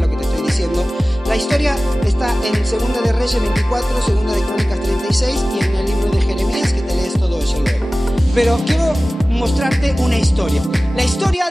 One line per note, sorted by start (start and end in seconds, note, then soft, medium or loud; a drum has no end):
0.00 0.34 A3 medium
0.00 0.34 C4 medium
0.00 0.34 F4 medium
0.00 8.14 F4 medium
0.00 8.18 F4 medium
0.00 0.34 G4 medium
0.00 8.14 A4 medium
0.00 8.14 C5 medium
0.00 8.18 C5 medium
0.00 8.14 D5 medium
0.00 1.30 G5 medium
0.23 0.35 G1 medium
0.23 open hi-hat loud
0.23 shaker medium
0.38 1.23 A3 medium
0.38 1.23 C4 medium
0.38 1.23 F4 medium
0.38 1.23 G4 medium
0.38 closed hi-hat medium
0.38 shaker soft
0.48 kick loud
0.48 clap loud
0.48 closed hi-hat soft
0.48 shaker soft
0.57 8.18 A5 medium
0.74 0.86 G1 medium
0.74 open hi-hat loud
0.74 shaker medium
0.89 closed hi-hat medium
0.89 shaker soft
1.00 kick loud
1.00 closed hi-hat medium
1.00 shaker soft
1.25 1.37 F1 medium
1.25 2.00 A3 medium
1.25 2.00 C4 medium
1.25 2.00 F4 medium
1.25 2.00 G4 loud
1.25 open hi-hat loud
1.25 shaker medium
1.40 closed hi-hat medium
1.40 shaker soft
1.51 kick loud
1.51 clap loud
1.51 closed hi-hat soft
1.51 shaker soft
1.66 1.74 G1 loud
1.77 1.98 G1 medium
1.77 open hi-hat loud
1.77 shaker medium
1.92 closed hi-hat medium
1.92 shaker soft
2.02 2.14 G1 loud
2.02 2.39 A3 medium
2.02 2.39 C4 medium
2.02 2.39 F4 medium
2.02 2.40 G4 medium
2.02 kick loud
2.02 closed hi-hat soft
2.02 shaker soft
2.28 2.40 G1 medium
2.28 open hi-hat loud
2.28 shaker medium
2.43 4.05 A3 medium
2.43 4.05 C4 medium
2.43 4.05 F4 medium
2.43 4.05 G4 medium
2.43 closed hi-hat medium
2.43 shaker soft
2.54 kick loud
2.54 clap loud
2.54 closed hi-hat medium
2.54 shaker soft
2.79 2.91 G1 medium
2.79 open hi-hat loud
2.79 shaker medium
2.94 closed hi-hat medium
2.94 shaker soft
3.05 kick loud
3.05 closed hi-hat medium
3.05 shaker soft
3.30 3.42 G1 loud
3.30 open hi-hat loud
3.30 shaker medium
3.45 3.54 G1 loud
3.45 closed hi-hat medium
3.45 shaker soft
3.56 kick loud
3.56 clap loud
3.56 closed hi-hat medium
3.56 shaker soft
3.82 4.03 F1 loud
3.82 open hi-hat loud
3.82 shaker medium
3.97 closed hi-hat medium
3.97 shaker soft
4.07 4.19 G1 loud
4.07 4.44 A3 medium
4.07 4.45 C4 medium
4.07 4.45 F4 medium
4.07 4.45 G4 medium
4.07 kick loud
4.07 closed hi-hat medium
4.07 shaker soft
4.33 4.45 G1 medium
4.33 open hi-hat medium
4.33 shaker medium
4.48 5.33 A3 medium
4.48 5.33 C4 medium
4.48 5.33 F4 medium
4.48 5.33 G4 medium
4.48 closed hi-hat medium
4.48 shaker soft
4.59 kick loud
4.59 clap loud
4.59 closed hi-hat medium
4.59 shaker soft
4.84 4.96 G1 medium
4.84 open hi-hat loud
4.84 shaker medium
4.99 closed hi-hat medium
4.99 shaker soft
5.10 kick loud
5.10 closed hi-hat medium
5.10 shaker soft
5.35 5.47 F1 medium
5.35 6.10 A3 medium
5.35 6.10 C4 medium
5.35 6.10 F4 medium
5.35 6.10 G4 loud
5.35 open hi-hat medium
5.35 shaker medium
5.51 closed hi-hat medium
5.51 shaker soft
5.61 kick loud
5.61 clap loud
5.61 closed hi-hat medium
5.61 shaker soft
5.76 5.85 G1 loud
5.87 6.08 G1 medium
5.87 open hi-hat loud
5.87 shaker medium
6.02 closed hi-hat medium
6.02 shaker soft
6.12 6.24 G1 loud
6.12 6.50 A3 medium
6.12 6.50 C4 medium
6.12 6.50 F4 medium
6.12 6.50 G4 medium
6.12 kick loud
6.12 closed hi-hat medium
6.12 shaker soft
6.38 6.50 G1 medium
6.38 open hi-hat loud
6.38 shaker medium
6.53 7.78 A3 medium
6.53 7.78 C4 medium
6.53 7.79 F4 medium
6.53 7.79 G4 medium
6.53 clap soft
6.53 closed hi-hat medium
6.53 shaker soft
6.64 kick loud
6.64 clap loud
6.64 closed hi-hat medium
6.64 shaker soft
6.90 7.01 G1 medium
6.90 open hi-hat loud
6.90 shaker medium
7.05 closed hi-hat medium
7.05 shaker soft
7.15 kick loud
7.15 closed hi-hat medium
7.15 shaker soft
7.41 7.53 G1 loud
7.41 open hi-hat loud
7.41 shaker medium
7.56 7.64 G1 loud
7.56 closed hi-hat medium
7.56 shaker soft
7.66 kick loud
7.66 clap loud
7.66 closed hi-hat medium
7.66 shaker soft
7.81 7.90 A3 medium
7.81 7.90 C4 medium
7.81 7.90 F4 medium
7.81 7.90 G4 medium
7.81 cross-stick medium
7.92 8.13 F1 loud
7.92 8.15 A3 medium
7.92 8.15 C4 medium
7.92 8.15 F4 medium
7.92 8.15 G4 medium
7.92 cross-stick medium
7.92 open hi-hat loud
7.92 shaker medium
8.07 cross-stick medium
8.07 closed hi-hat medium
8.07 shaker soft
8.18 8.29 D2 loud
8.18 8.55 E3 medium
8.18 8.55 G3 medium
8.18 8.55 C4 medium
8.18 8.55 D4 medium
8.18 11.35 G4 medium
8.18 11.35 A4 medium
8.18 11.35 C5 medium
8.18 11.35 E5 medium
8.18 kick loud
8.18 closed hi-hat medium
8.18 crash loud
8.18 downlifter medium
8.18 shaker soft
8.43 8.55 D2 medium
8.43 open hi-hat loud
8.43 shaker medium
8.58 9.43 E3 medium
8.58 9.43 G3 medium
8.58 9.43 C4 medium
8.58 9.44 D4 medium
8.58 closed hi-hat medium
8.58 shaker soft
8.69 kick loud
8.69 clap loud
8.69 closed hi-hat medium
8.69 shaker soft
8.95 9.06 D2 medium
8.95 open hi-hat loud
8.95 shaker medium
9.10 closed hi-hat medium
9.10 shaker soft
9.20 kick loud
9.20 closed hi-hat medium
9.20 shaker soft
9.46 9.58 C2 medium
9.46 10.20 E3 medium
9.46 10.20 G3 medium
9.46 10.20 C4 medium
9.46 10.20 D4 loud
9.46 open hi-hat loud
9.46 shaker medium
9.61 closed hi-hat medium
9.61 shaker soft
9.72 kick loud
9.72 clap loud
9.72 closed hi-hat medium
9.72 shaker soft
9.87 9.95 D2 loud
9.97 10.18 D2 medium
9.97 open hi-hat loud
9.97 shaker medium
10.12 closed hi-hat medium
10.12 shaker soft
10.23 10.35 D2 loud
10.23 10.60 E3 medium
10.23 10.60 G3 medium
10.23 10.60 C4 medium
10.23 10.60 D4 medium
10.23 kick loud
10.23 closed hi-hat medium
10.23 shaker soft
10.48 10.60 D2 medium
10.48 open hi-hat loud
10.48 shaker medium
10.63 11.35 E3 medium
10.63 11.35 G3 medium
10.63 11.35 C4 medium
10.63 11.35 D4 medium
10.63 closed hi-hat medium
10.63 shaker soft
10.74 kick loud
10.74 clap loud
10.74 closed hi-hat medium
10.74 shaker soft
11.00 11.12 D2 medium
11.00 open hi-hat loud
11.00 shaker medium
11.15 closed hi-hat medium
11.15 shaker soft
11.25 kick loud
11.25 closed hi-hat medium
11.25 shaker soft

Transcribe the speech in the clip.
lo que te estoy diciendo. La historia está en Segunda de Reyes 24, Segunda de Crónicas 36 y en el libro de Jeremías, que te lees todo eso luego. Pero quiero mostrarte una historia, la historia